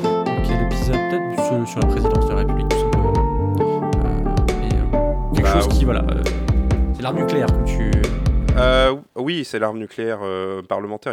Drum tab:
SD |----------------|--------o-------|--------o-------|--------o-------|
BD |----------------|o--o------o-o---|---o---o--o-----|o--o------o-o---|

SD |--------o-------|
BD |---o---o--o-o---|